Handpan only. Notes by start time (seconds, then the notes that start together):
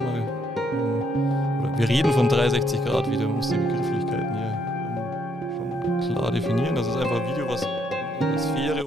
Already playing: D#3 G5
0.27 C5
0.44 G5
0.72 C#4
1.01 G5
1.15 C#3 C#4
1.31 G5
1.44 G5
1.74 G5
1.89 C#5
2.03 G5
2.19 G5
2.33 G5
2.62 C5
2.78 G5
3.07 C#4
3.36 G5
3.50 F3 F4
3.66 G5
3.79 G5
4.08 G5
4.24 F5
4.38 G5
4.53 G5
4.67 G5
4.97 C#5
5.12 G5
5.42 F4
5.71 G5
5.84 F3 F4 G5
6.01 G5
6.14 G5
6.44 C#5
6.59 G5
6.89 C#5 G5
7.03 G5
7.33 C#5
7.48 G5
7.77 C#5
7.92 G5
8.21 D#3 C#4 G5
8.37 F5
8.50 G5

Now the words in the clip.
mal, ähm, oder wir reden von 360-Grad-Video, man muss die Begrifflichkeiten hier ähm, schon klar definieren. Das ist einfach ein Video, was in, in der Sphäre